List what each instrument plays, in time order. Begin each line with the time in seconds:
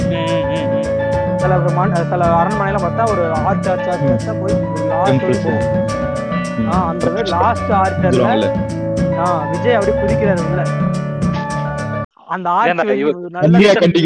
Already playing: clean electric guitar A2 E3 E4, harp F#5 A5
0.00 upright bass E2, clean electric guitar C#4, harp C#5, high conga, low conga, maracas
0.15 harp B5
0.27 harp C#5, maracas
0.42 upright bass E2, harp A5
0.56 clean electric guitar A2 E4, harp C#5, maracas
0.70 upright bass A2, harp C#5
0.83 upright bass E2, clean electric guitar A4, harp C#5, maracas
0.99 harp A5
1.12 clean electric guitar E4, harp A5, low conga, maracas
1.27 harp C#5, high conga
1.39 upright bass D2, clean electric guitar D3 D4, harp D5, maracas
1.54 upright bass D3, harp F#5
1.68 clean electric guitar A3, harp D5, maracas
1.83 harp D5, high conga
1.95 clean electric guitar F#3 D4, maracas
2.11 upright bass A1
2.23 clean electric guitar A3, harp D5, high conga, low conga, maracas
2.38 harp A5
2.51 upright bass D3, harp D5, maracas
2.67 upright bass D2, harp F#5
2.78 clean electric guitar A2, harp D5, maracas
2.82 clean electric guitar D4
2.97 harp D5
3.07 upright bass E2, clean electric guitar F#4, harp D5, maracas
3.23 harp F#5
3.35 clean electric guitar D4, harp F#5, low conga, maracas
3.51 harp D5, high conga
3.63 upright bass A1, clean electric guitar A2 C#4, harp C#5, maracas
3.78 clean electric guitar E4, harp A5
3.92 clean electric guitar C#4, harp C#5, maracas
4.07 upright bass E2, harp C#5, high conga
4.20 clean electric guitar E3 E4, maracas
4.48 upright bass E2, clean electric guitar C#4, harp C#5, high conga, low conga, maracas
4.63 harp B5
4.76 harp C#5, maracas
4.90 upright bass E2, harp A5
5.04 clean electric guitar A2 C#4, harp C#5, maracas
5.18 upright bass A2, clean electric guitar E4, harp C#5
5.32 upright bass F#2, clean electric guitar G#2, harp C#5, maracas
5.46 harp A5
5.61 clean electric guitar A2, low conga, maracas
5.74 harp C#5, high conga
5.88 upright bass B1, clean electric guitar B2 F#3 B3 D4, harp D5, maracas
5.92 clean electric guitar F#4
6.02 upright bass B2, harp F#5, low conga
6.16 clean electric guitar A3, harp D5, maracas
6.31 clean electric guitar B3, harp D5, high conga
6.45 clean electric guitar F#3 D4, maracas
6.59 upright bass F#2
6.72 clean electric guitar B3, harp D5, high conga, low conga, maracas
7.00 upright bass B2, harp D5, maracas
7.15 upright bass B1, harp F#5
7.28 clean electric guitar F#2 D4, harp D5, maracas
7.44 harp D5
7.56 upright bass F#2, clean electric guitar F#4, harp D5, maracas
7.71 harp F#5, high conga
7.85 clean electric guitar D4, harp F#5, maracas
7.99 harp D5, high conga
8.13 upright bass A1, clean electric guitar A2 C#4, harp C#5, maracas
8.27 clean electric guitar E4, harp A5
8.41 clean electric guitar C#4, harp C#5, maracas
8.55 upright bass E2, harp C#5, high conga
8.69 clean electric guitar E3 E4, maracas
8.97 upright bass E2, clean electric guitar C#4, harp C#5, high conga, low conga, maracas
9.12 harp B5
9.26 harp C#5, maracas
9.40 upright bass E2, harp A5
9.53 clean electric guitar A2 C#4, harp C#5, maracas
9.67 upright bass A2, clean electric guitar E4, harp C#5
9.82 upright bass C#2, clean electric guitar B2, harp C#5, maracas
9.97 harp A5
10.08 clean electric guitar C#3, harp A5, low conga, maracas
10.24 harp C#5, high conga
10.37 upright bass D2, clean electric guitar D3 F#3 A3 D4 F#4, harp D5, maracas
10.52 upright bass D3, harp F#5
10.65 clean electric guitar A3, harp D5, maracas
10.80 harp D5, high conga
10.94 clean electric guitar F#3 D4, maracas
11.09 upright bass A1
11.22 clean electric guitar A3, harp D5, high conga, low conga, maracas
11.35 harp A5
11.50 upright bass D3, harp D5, maracas
11.65 upright bass D2, harp F#5
11.78 clean electric guitar A2 D4, harp D5, maracas
11.93 harp D5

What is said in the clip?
ம், ம், ம், ம். சில மண்- சில அரண்மனைலாம் பார்த்தா ஒரு ஆர்ச் ஆர்ச் ஆர்ச். ஆர்ச்சா போய் லாஸ்ட் வரையும் போகும். ம். ம். ஆ அந்த மாதிரி லாஸ்ட் ஆர்ச்சர்ல சொல்லுவாங்கல்ல ஆ விஜய் அப்படியே குதிக்கிறாரு உள்ள. அந்த ஆர்ச்